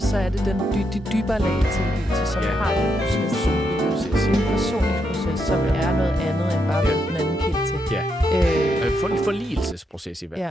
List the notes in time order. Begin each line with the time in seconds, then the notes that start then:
0.02 G1 G3 B3 F4 A4, kick, open hi-hat
0.37 G3 B3 F4 A4, closed hi-hat
0.59 A3 B3 D4 F4 G4, open hi-hat
0.70 B1 G3 B3 F4 A4, kick, open hi-hat
1.05 G3 B3 F4 A4, closed hi-hat
1.27 F1, open hi-hat
1.39 F#1 F#2 D#3 F#3 G#3 A#3 C#4 D#4 F#4 A#4, kick, open hi-hat
1.61 A#3 D#4 F#4 C5, kick, crash
1.74 G1 F#2 D#3 A#3 C#4
1.96 open hi-hat
2.08 A#1 F#2 D#3 A#3 C#4 D#4 F#4 C#5, kick, open hi-hat
2.31 C#4 F#4 A#4 D#5
2.42 F#2 D#3 A#3 C#4, closed hi-hat
2.63 E2 C4 G4 A4 D5, open hi-hat
2.76 A1 A2 G3 A3 B3 C4 E4 G4, kick, open hi-hat
2.99 A3 E4 G4 C5
3.09 A2 G3 C4 E4, closed hi-hat
3.32 F#3 C4 D4 A4, snare, open hi-hat
3.44 D2 D3 A3 C4 F#4, kick, open hi-hat
3.77 D3 A3 C4 D4 E4 F#4, closed hi-hat
3.90 snare
3.99 muted upright bass stroke, snare
4.11 G1 F3 G3 A#3 D4 F4 G4 A4, kick, open hi-hat
4.33 F3 A#3 D4 A4, snare, ride
4.45 G3 A#3 D4 F4 A4
4.67 muted upright bass stroke, open hi-hat
4.79 D2 G3 A3 A#3 D4 F4 A4 C5, kick, open hi-hat
5.03 F3 A3 D4 A#4
5.14 F3 G3 A#3 D4 F4 A4, closed hi-hat
5.24 F2
5.36 C#2 G3 A#3 D4 E4, open hi-hat
5.48 C2 C3 E3 G3 A#3 C4 D4 E4 A#4, kick, open hi-hat
5.69 kick
5.82 C3 E3 G3 A#3 C4 D4 E4 A#4, closed hi-hat
6.16 G2 C3 E3 A#3 D4, kick, open hi-hat
6.50 C3 E3 A#3 D4, closed hi-hat
6.72 D5, open hi-hat
6.84 F2 G3 C4 D4 F4 A4, kick, open hi-hat
7.08 C5
7.18 G3 C4 D4 F4 A4, closed hi-hat
7.40 E2 A4, open hi-hat
7.52 C2 G4, kick, open hi-hat
7.76 A4
7.86 B2 G4, closed hi-hat
8.09 F4, open hi-hat
8.20 E2 A4, kick, open hi-hat
8.42 G4, kick, crash
8.55 G3 A#3 D4 E4 A#4
8.76 open hi-hat
8.88 A1, kick, open hi-hat
9.11 G3 C4 C#4 F4 A4
9.23 closed hi-hat
9.44 open hi-hat
9.56 D2 G3 C4 E4 F4 A4, kick, open hi-hat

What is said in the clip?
så er det den dy, de dybere lag af tilgivelse, som Ja, har den proces en indbygget. forsoningsproces, ja. en forsoningsproces, som Ja. er noget andet end bare at Ja. vende den anden kind til. Ja. Øh, Øh, For, forligelsesproces i hvert Ja.